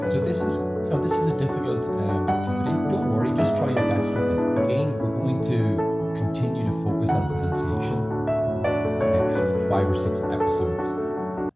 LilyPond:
\new Staff \with { instrumentName = "Grand piano" } { \time 6/8 \key d \major \tempo 4. = 52 << { b'4. a'4. | fis''4. e''8 d''8 b'8 | cis''4. a'4. | fis''4. e''8 d''8 cis''8 |
b'4. a'4. | } \\ { fis,16 a16 <d' fis'>16 fis16 a16 <d' fis'>8 fis16 <d' fis'>16 a16 fis16 <d' fis'>16 | g,16 b16 <d' e'>16 d16 b16 <d' e'>16 gis,16 b16 <d' e'>16 gis16 b16 <d' e'>16 | a,16 a16 <cis' e'>16 e16 a16 <cis' e'>8 e16 <cis' e'>16 a16 e16 <cis' e'>16 | d,16 a16 <d' fis'>16 a,16 a16 <d' fis'>8 a,16 <d' fis'>16 a16 a,16 <d' fis'>16 |
fis,16 a16 <d' fis'>16 fis16 a16 <d' fis'>8 fis16 <d' fis'>16 a16 fis16 <d' fis'>16 | } >> }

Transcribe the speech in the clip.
So this is, you know, this is a difficult um, activity. Don't worry, just try your best with it. Again, we're going to continue to focus on pronunciation over the next five or six episodes